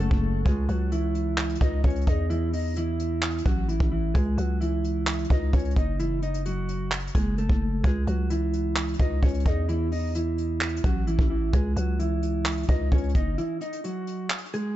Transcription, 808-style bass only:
0.11 0.44 F#1 loud
0.46 0.68 C#2 loud
0.69 1.57 C#2 loud
1.61 1.83 C#2 loud
1.84 2.06 C#2 loud
2.07 3.42 E2 loud
3.46 3.79 A1 loud
3.80 4.14 A1 loud
4.15 4.37 C#2 loud
4.38 5.27 C#2 loud
5.30 5.52 C#2 loud
5.53 5.76 C#2 loud
5.76 7.11 F#1 loud
7.15 7.48 F#1 loud
7.49 7.83 F#1 loud
7.84 8.06 C#2 loud
8.07 8.96 C#2 loud
9.00 9.22 C#2 loud
9.23 9.45 C#2 loud
9.46 10.80 E2 loud
10.84 11.17 A1 loud
11.19 11.52 A1 loud
11.53 11.76 C#2 loud
11.76 12.65 C#2 loud
12.69 12.91 C#2 loud
12.92 13.14 C#2 loud
13.15 13.37 F#1 loud

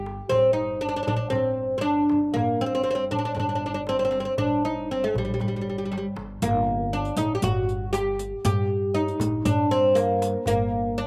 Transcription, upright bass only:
0.00 0.19 G1 medium
0.32 0.98 G1 medium
1.08 1.30 A#1 medium
1.35 2.01 G1 medium
2.12 2.33 G1 medium
2.36 3.02 G1 medium
3.13 3.35 G1 medium
3.38 4.26 G1 medium
4.39 5.05 G1 medium
5.14 5.37 A#1 medium
5.39 6.06 G1 medium
6.16 6.38 G1 medium
6.42 7.08 G1 loud
7.18 7.40 G1 medium
7.44 8.32 G1 loud
8.45 9.11 G2 medium
9.20 9.42 G1 medium
9.46 10.34 G2 medium
10.47 11.06 G1 loud

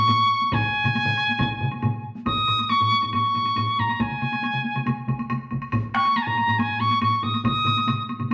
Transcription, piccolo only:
0.00 0.55 C#6 loud
0.54 2.06 G#5 medium
2.26 2.71 D#6 medium
2.70 3.13 C#6 medium
3.13 3.81 C#6 medium
3.79 3.94 A#5 medium
3.94 4.02 A#5 soft
4.01 5.30 G#5 medium
5.95 6.18 C#6 medium
6.16 6.24 A#5 medium
6.22 6.28 G#5 medium
6.27 6.60 A#5 medium
6.58 6.82 G#5 medium
6.80 7.02 C#6 medium
7.02 7.25 C#6 medium
7.23 7.44 D#6 medium
7.45 8.05 D#6 medium

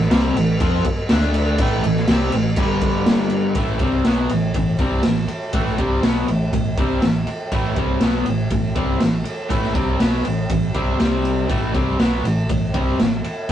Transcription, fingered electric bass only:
0.10 0.33 C2 loud
0.34 0.58 A1 medium
0.60 0.83 F2 loud
1.10 1.55 D2 medium
1.58 1.81 A1 loud
1.83 2.06 A1 medium
2.07 2.31 C2 loud
2.33 2.56 A1 medium
2.57 3.52 G1 loud
3.56 3.79 A1 medium
3.80 4.03 C2 medium
4.05 4.28 B1 medium
4.30 4.53 A1 medium
4.54 4.78 A1 medium
4.79 5.02 C2 medium
5.05 5.28 A1 medium
5.30 muted fingered electric bass stroke soft
5.53 5.77 A1 loud
5.78 6.01 C2 medium
6.03 6.26 B1 medium
6.27 6.51 A1 medium
6.53 6.76 A1 medium
6.78 7.01 C2 medium
7.03 7.26 A1 medium
7.28 muted fingered electric bass stroke soft
7.52 7.75 A1 medium
7.76 8.00 C2 loud
8.01 8.24 B1 medium
8.26 8.49 A1 medium
8.51 8.74 A1 medium
8.75 8.99 C2 medium
9.01 9.24 A1 medium
9.26 muted fingered electric bass stroke soft
9.50 9.73 A1 medium
9.75 9.98 C2 medium
10.00 10.23 B1 medium
10.25 10.48 A1 medium
10.50 10.73 A1 medium
10.74 10.98 C2 medium
11.00 11.46 C2 medium
11.49 11.73 A1 medium
11.75 11.98 C2 medium
11.99 12.22 B1 medium
12.24 12.47 A1 medium
12.50 12.73 A1 medium
12.74 12.97 C2 medium
12.99 13.22 A1 medium
13.24 muted fingered electric bass stroke soft

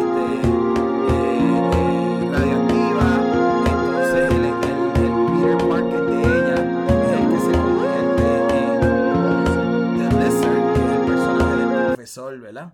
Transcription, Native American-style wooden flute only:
0.00 0.39 G#4 medium
0.43 0.62 F#4 medium
0.62 1.41 G4 medium
1.40 1.51 E4 medium
1.51 2.13 F4 medium
2.35 3.33 G#4 medium
3.31 3.98 A#4 medium
3.97 4.31 C5 medium
4.29 5.90 F4 medium
5.90 6.21 A#4 medium
6.22 6.58 C5 medium
6.87 7.21 C#5 medium
7.19 7.86 F4 loud
7.84 8.83 C#5 loud
8.81 9.13 C5 medium
9.11 9.25 A4 medium
9.25 9.85 A#4 medium
10.11 11.04 G#4 medium
11.06 11.72 A#4 medium
11.71 11.76 C#5 medium
11.75 11.95 C5 medium

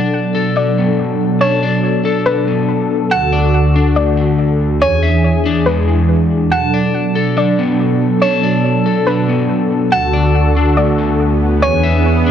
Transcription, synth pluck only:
0.00 0.11 F#5 loud
0.56 1.37 D5 medium
1.41 1.81 C#5 medium
2.26 3.07 B4 medium
3.11 3.51 F#5 loud
3.96 4.77 D5 medium
4.82 5.22 C#5 loud
5.66 6.47 B4 medium
6.51 6.92 F#5 loud
7.37 8.18 D5 medium
8.22 8.62 C#5 medium
9.07 9.88 B4 medium
9.92 10.32 F#5 loud
10.77 11.58 D5 medium
11.62 12.02 C#5 loud

